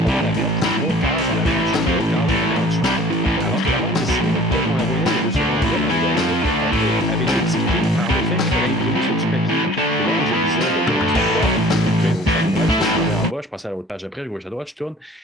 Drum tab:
CC |----------------|----------------|----------------|----------------|
HH |o-o-o-o-o-o-o-o-|o-o-o-o-o-o-o-o-|o-o-o-o-o-o-o-o-|o-o-o-o-o-o-o-o-|
SD |----o-------o---|----o----o--o---|----o-------o---|----o-------o---|
T2 |----------------|----------------|----------------|----------------|
FT |----------------|----------------|----------------|----------------|
BD |o------o--o--o--|o------o--o--o--|o-----o-o-----o-|o------o--o--o--|

CC |----------------|x---------------|
HH |----------------|--o-o-o-o-o-o-o-|
SD |------------o---|----o-------o---|
T2 |--------------o-|----------------|
FT |---------------o|----------------|
BD |----------------|o-o-----o--o----|